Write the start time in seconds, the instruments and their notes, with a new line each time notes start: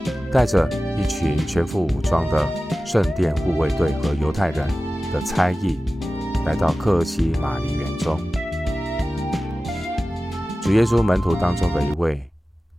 Already playing: tine electric piano A3 C4 E4 G4, violin section E4 E5
0.05 fingered electric bass C2, analog synth lead C5, snare, closed hi-hat, muted conga, high conga
0.38 analog synth lead D5, kick, closed hi-hat, muted conga, low conga
0.57 fingered electric bass A#1, kick, closed hi-hat
0.71 fingered electric bass A#1, tine electric piano G#3 C4 D4 G4, violin section G4 G5, closed hi-hat, muted conga, low conga
1.04 tine electric piano G#3 C4 D4 G4, muted fingered electric bass stroke, kick, closed hi-hat, muted conga
1.23 fingered electric bass C2, closed hi-hat, high conga
1.38 fingered electric bass A#1, snare, closed hi-hat, muted conga, high conga
1.56 high conga
1.71 closed hi-hat, muted conga, high conga, low conga
1.89 fingered electric bass A1, kick, closed hi-hat
2.03 fingered electric bass A#1, tine electric piano D3 A#3 F4 G4, violin section A#4 A#5, analog synth lead D#5, kick, closed hi-hat, muted conga
2.37 snare, closed hi-hat, muted conga
2.55 closed hi-hat, high conga
2.70 analog synth lead F5, snare, closed hi-hat, muted conga, high conga
3.03 analog synth lead E5, muted fingered electric bass stroke, kick, closed hi-hat, muted conga, low conga
3.22 fingered electric bass D#2, closed hi-hat
3.36 fingered electric bass C2, tine electric piano A#3 D4 E4 G4, violin section G4 G5, kick, closed hi-hat, low conga
3.70 fingered electric bass C2, tine electric piano A#3 D4 E4 G4, kick, closed hi-hat
3.88 analog synth lead D5, closed hi-hat, high conga
4.03 fingered electric bass D2, snare, closed hi-hat, muted conga, high conga
4.21 violin section A#3 A#4, high conga
4.29 violin section C4 C5
4.36 violin section D4 D5, closed hi-hat, high conga, low conga
4.45 violin section E4 E5
4.54 fingered electric bass E1, violin section F4 F5, closed hi-hat
4.61 violin section G4 G5
4.68 fingered electric bass F1, tine electric piano A3 C4 E4 G4, violin section A4 A5, kick, closed hi-hat, muted conga
5.03 snare, closed hi-hat
5.21 closed hi-hat, high conga
5.35 snare, closed hi-hat, muted conga, high conga
5.54 closed hi-hat
5.69 fingered electric bass C2, kick, closed hi-hat, low conga
5.87 kick, closed hi-hat
6.01 fingered electric bass A#1, tine electric piano G#3 C4 D4 G4, violin section A#4 A#5, closed hi-hat, low conga
6.21 closed hi-hat
6.34 fingered electric bass A#1, tine electric piano G#3 C4 D4 G4, kick, closed hi-hat, muted conga
6.53 closed hi-hat, high conga
6.68 fingered electric bass C2, snare, closed hi-hat, muted conga, high conga
6.86 closed hi-hat, high conga
7.01 closed hi-hat, muted conga, high conga, low conga
7.19 fingered electric bass A1, kick, snare, closed hi-hat
7.34 fingered electric bass A#1, tine electric piano A#3 D4 F4 G4, violin section D5 D6, kick, closed hi-hat
7.67 closed hi-hat, muted conga
7.86 closed hi-hat, high conga
8.00 fingered electric bass F2, snare, closed hi-hat, muted conga, high conga
8.18 closed hi-hat
8.33 analog synth lead E5, kick, closed hi-hat, low conga
8.52 fingered electric bass D#2, closed hi-hat
8.66 fingered electric bass C2, tine electric piano A#3 D4 E4 G4, violin section A#4 A#5, kick, closed hi-hat, muted conga, low conga
8.86 closed hi-hat
8.99 fingered electric bass D2, tine electric piano A#3 D4 E4 G4, analog synth lead G5, kick, closed hi-hat, muted conga
9.18 closed hi-hat, high conga
9.32 fingered electric bass C2, snare, closed hi-hat, high conga
9.40 violin section A3 A4
9.50 violin section A#3 A#4, high conga
9.57 violin section C4 C5
9.65 fingered electric bass E1, violin section D4 D5, analog synth lead F5, open hi-hat, high conga, low conga
9.73 violin section E4 E5
9.82 violin section F4 F5, closed hi-hat
9.91 violin section G4 G5
9.98 fingered electric bass F1, tine electric piano E3 A3 C4 G4, violin section A4 A5, kick, closed hi-hat, muted conga
10.16 closed hi-hat
10.31 vibraphone E6, snare, closed hi-hat, muted conga
10.49 closed hi-hat, high conga
10.64 fingered electric bass C2, analog synth lead C6, snare, closed hi-hat, high conga
10.97 kick, closed hi-hat, low conga
11.16 fingered electric bass A1, kick, closed hi-hat
11.30 fingered electric bass A#1, tine electric piano G#3 C4 D4 G4, violin section A#4 A#5, analog synth lead F5, closed hi-hat, muted conga, low conga
11.63 fingered electric bass C2, tine electric piano G#3 C4 D4 G4, kick, closed hi-hat, muted conga
11.81 closed hi-hat, high conga